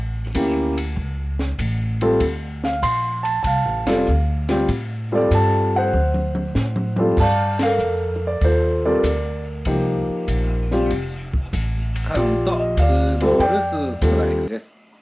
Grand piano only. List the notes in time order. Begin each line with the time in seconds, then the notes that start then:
0.35 A#3 C#4 E4 G4
2.02 G3 C4 F4 A4
2.65 F5
2.83 C6
3.23 A5
3.43 A5
3.47 F5
3.87 G3 C4 F4 A4 F5
4.49 G3 C4 F4 G4
5.12 G3 C4 F4 A4 D5
5.34 A5
5.76 C5 F#5
6.98 G3 C4 F4 A4
7.20 D5 F5 A5
7.63 A4 A#4 F5
8.27 D5
8.44 F4 A4 C5
8.85 G3 C4 F4 A4 A#4 D5
9.67 F3 A#3 D#4 G4
10.72 G3 C4 F4 G4
12.14 F4 G4 D5
12.59 D#5
12.79 D5 F5
13.22 G3 C4 F4 A4
13.41 D5 G5
14.02 G3 C4 F4 A4